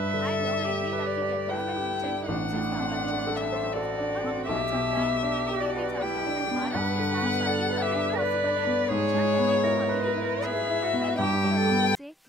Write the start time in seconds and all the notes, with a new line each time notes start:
Already playing: G2 B4 E5
0.14 D3
0.26 A4
0.39 D4
0.64 G4
0.93 B4
1.07 D5
1.22 D5
1.49 E4 B4 G5
1.76 G4
2.03 D4
2.26 A1 D4 F#5
2.53 A2
2.79 C4
3.03 D4
3.27 A4
3.36 E5
3.52 C5
3.73 F#4 A4 D5
3.99 D4
4.24 C4
4.46 B1 G4 E5
4.73 B2
4.97 B3
5.23 D4 G4
5.49 G4
5.61 D5
5.65 F#4
5.77 B4
6.02 E4 G4 G5
6.27 D4
6.39 D4
6.51 B3
6.74 G2 B4 F#5
6.99 D3
7.10 B4
7.22 B3
7.46 D4 A4
7.71 B4
7.82 G4 E5
7.95 D4
8.18 B4 D5
8.44 D4
8.67 B3
8.89 G#2 G#4 C#5
9.14 G#3
9.39 B3
9.63 E4 A#4
9.89 B4
10.03 B4
10.16 E4
10.43 G#4 B4 E5
10.68 E4
10.83 F#4
10.94 B3
11.18 G2 G4 G5
11.44 G3
11.56 A4
11.70 B3